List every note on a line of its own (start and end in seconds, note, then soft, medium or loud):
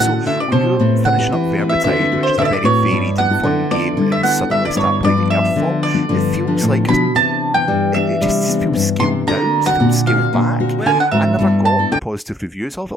0.00 0.18 A2 medium
0.00 0.24 D3 medium
0.00 0.48 C#4 medium
0.00 0.48 F#4 medium
0.00 0.49 A4 medium
0.00 0.26 F#5 medium
0.26 0.77 A2 medium
0.26 0.37 D3 medium
0.26 0.39 E5 medium
0.40 0.52 D5 medium
0.52 0.75 B2 medium
0.52 0.75 C#4 medium
0.52 0.75 F#4 soft
0.52 0.75 A4 medium
0.52 1.02 C5 medium
0.80 1.24 A2 medium
0.80 1.30 A3 medium
0.80 1.15 C4 medium
0.80 1.15 G4 medium
0.80 1.16 B4 medium
1.05 1.69 F#5 medium
1.18 1.54 C4 medium
1.18 1.54 G4 medium
1.18 1.54 B4 medium
1.32 1.77 E3 medium
1.32 1.83 E3 medium
1.59 1.83 C4 medium
1.59 1.83 G4 medium
1.59 1.84 B4 medium
1.69 1.83 E5 medium
1.84 2.30 D3 medium
1.84 2.36 D3 medium
1.84 1.95 C4 medium
1.84 1.95 F#4 medium
1.84 1.95 B4 medium
1.84 2.26 E5 medium
2.00 2.08 C4 medium
2.00 2.09 F#4 soft
2.00 2.09 B4 medium
2.12 2.46 C4 medium
2.12 2.46 F#4 medium
2.12 2.46 B4 medium
2.23 2.36 C5 medium
2.38 2.89 A2 medium
2.38 2.49 D3 medium
2.38 2.42 E5 medium
2.42 2.45 D5 medium
2.42 2.51 E5 medium
2.53 2.65 D5 medium
2.63 2.87 A2 medium
2.63 2.87 C4 medium
2.63 2.87 F#4 medium
2.63 2.87 B4 medium
2.63 3.14 C#5 medium
2.91 3.36 G2 medium
2.91 3.42 G3 medium
2.91 3.08 B3 medium
2.91 3.08 E4 medium
2.91 3.08 A4 medium
3.18 3.26 B3 medium
3.18 3.26 E4 medium
3.18 3.26 A4 medium
3.18 3.73 F#5 medium
3.30 3.66 B3 medium
3.30 3.66 E4 medium
3.30 3.67 A4 medium
3.43 3.89 D3 medium
3.43 3.95 D3 medium
3.71 4.05 B3 medium
3.71 4.05 E4 medium
3.71 4.05 A4 medium
3.71 4.12 D5 medium
3.97 4.42 D3 medium
3.97 4.48 G3 medium
4.12 4.23 E5 medium
4.23 4.72 B3 medium
4.23 4.73 E4 medium
4.23 4.73 A4 medium
4.23 4.51 F#5 medium
4.50 5.01 D3 medium
4.50 4.61 G3 medium
4.50 4.63 E5 medium
4.65 4.77 D5 medium
4.75 4.99 G2 medium
4.75 4.98 B3 medium
4.75 4.99 E4 medium
4.75 4.99 A4 medium
4.75 5.02 C#5 medium
5.03 5.53 G2 medium
5.03 5.48 G2 medium
5.03 5.11 F3 medium
5.03 5.11 B3 medium
5.03 5.12 D4 medium
5.03 5.30 D5 loud
5.17 5.52 F3 medium
5.17 5.52 B3 medium
5.17 5.53 D4 medium
5.30 5.79 E5 medium
5.56 6.06 D3 medium
5.56 6.01 D3 medium
5.56 5.92 F3 medium
5.56 5.92 B3 medium
5.56 5.92 D4 medium
5.83 6.85 D5 medium
5.94 6.04 F3 medium
5.94 6.04 B3 medium
5.94 6.04 D4 medium
6.09 6.60 G2 medium
6.09 6.54 D3 medium
6.09 6.45 F3 medium
6.09 6.45 B3 medium
6.09 6.45 D4 medium
6.47 6.84 F3 medium
6.47 6.84 B3 medium
6.47 6.84 D4 medium
6.62 6.86 A2 medium
6.62 7.13 D3 soft
6.87 7.12 B2 medium
6.87 7.06 F3 medium
6.87 7.06 B3 medium
6.87 7.06 D4 medium
6.87 7.13 B5 medium
7.15 7.60 C3 medium
7.15 7.66 C3 medium
7.15 7.51 E3 soft
7.15 7.51 B3 soft
7.15 7.52 D4 medium
7.15 7.54 A5 loud
7.54 7.90 E3 medium
7.54 7.90 B3 medium
7.54 7.90 D4 medium
7.54 7.92 G5 medium
7.68 8.19 G2 medium
7.68 8.13 G3 medium
7.94 8.44 E3 medium
7.94 8.44 B3 medium
7.94 8.44 D4 medium
7.94 9.04 E5 medium
8.21 8.72 C3 medium
8.21 8.66 G3 medium
8.48 8.96 E3 medium
8.48 8.97 B3 medium
8.48 8.97 D4 medium
8.73 9.25 G2 medium
8.73 8.85 C4 medium
8.99 9.22 C3 medium
8.99 9.23 E3 medium
8.99 9.23 B3 medium
8.99 9.23 D4 medium
8.99 9.07 C6 loud
9.27 9.72 D3 medium
9.27 9.78 D3 soft
9.27 9.63 C4 medium
9.27 9.63 F#4 soft
9.27 9.63 A#4 medium
9.27 9.66 A#5 loud
9.66 9.75 C4 medium
9.66 9.76 F#4 medium
9.66 9.76 A#4 medium
9.66 10.03 F#5 loud
9.80 10.25 A#2 medium
9.80 10.31 D3 medium
9.80 9.96 C4 medium
9.80 9.96 F#4 medium
9.80 9.96 A#4 medium
10.07 10.41 C4 medium
10.07 10.41 F#4 medium
10.07 10.41 A#4 medium
10.07 10.82 F5 medium
10.33 10.78 A#2 medium
10.33 10.84 D3 medium
10.60 10.94 C4 medium
10.60 10.94 F#4 medium
10.60 10.94 A#4 medium
10.86 10.97 D3 medium
10.86 11.37 D3 medium
10.86 10.99 G#5 medium
11.00 11.05 F#5 medium
11.11 11.35 G#2 medium
11.11 11.28 C4 medium
11.11 11.29 F#4 medium
11.11 11.29 A#4 medium
11.11 11.61 E5 medium
11.39 11.84 G2 medium
11.39 11.90 G3 medium
11.39 11.65 B3 medium
11.39 11.65 E4 medium
11.39 11.65 A4 medium
11.65 11.90 A5 medium
11.78 12.00 B3 medium
11.78 12.00 E4 medium
11.78 12.00 A4 medium
11.92 12.00 D3 medium
11.92 12.00 G5 medium